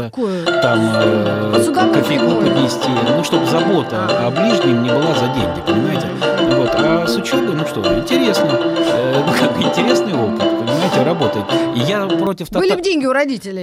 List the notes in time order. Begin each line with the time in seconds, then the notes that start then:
0.47 F3 F5
0.54 E5
0.62 A4 F5
0.74 E3
0.94 D5
1.01 D3 F4 C5
1.26 C3
1.54 A#2 F4 D5
1.79 A2 E4 C5
1.94 D4 A#4
2.05 G2 D4 B4
2.19 F4 D5
2.31 A2
2.46 E4 C5
2.56 B2 D4 B4
2.82 C3 C4 A4
2.97 B3 G4
3.06 D3 D4 B4
3.33 E3 C4 A4
3.47 B3 G4
3.58 E3 C5 G5
4.09 C3 G4 D5
4.36 G4 E5
4.50 F4 D5
4.61 F3 F4 C5
4.88 D4 A#4
5.02 C4 A4
5.14 C3 C4 A4
5.40 D3
5.68 E3 C4 G4
5.96 C3
6.22 D3 D4 A#4
6.38 E4 C5
6.51 F4 D5
6.66 G4 E5
6.77 A2 A4 F5
7.06 A#2
7.32 C3 F4 C5
7.59 D3
7.84 E3 F4 D5
8.11 F3 E4 C5
8.25 D4 A#4
8.36 G3 D4 B4
8.49 F4 D5
8.61 E3
8.76 E4 C5
8.87 D3 D4 B4
9.13 C3 C4 A4
9.28 B3 G4
9.39 B2 D4 B4
9.64 D3 C4 A4
9.77 B3 G4
9.88 F3 F4 D5
10.14 A3
10.40 G3 E4 C5
10.68 D4 B4
10.82 C4 A4
10.92 G3 B3 G4
11.22 D4 B4
11.49 C3 E4 C5
11.80 D3
12.10 E3